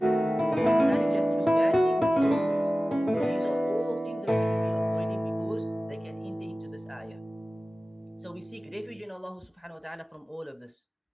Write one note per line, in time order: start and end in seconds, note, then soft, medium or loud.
0.00 0.56 D#3 medium
0.00 0.60 A3 soft
0.00 0.61 C4 soft
0.00 0.37 F#4 medium
0.39 0.52 E4 medium
0.52 0.63 D#4 medium
0.57 2.20 E3 medium
0.61 2.24 A3 soft
0.61 2.27 B3 soft
0.66 0.79 E4 medium
0.80 0.92 C#4 medium
0.92 1.44 D4 medium
1.47 1.73 E4 medium
1.73 2.01 F#4 medium
2.02 2.16 E4 medium
2.16 2.31 C#4 medium
2.21 3.12 E3 medium
2.21 3.13 G#3 soft
2.31 2.89 D4 medium
2.91 3.07 C#4 medium
3.07 3.16 A3 medium
3.13 4.20 E3 soft
3.13 3.22 G#3 soft
3.20 4.24 B3 medium
3.20 4.23 D4 soft
4.27 9.00 A2 medium
4.27 9.00 E3 soft
4.27 9.00 A3 medium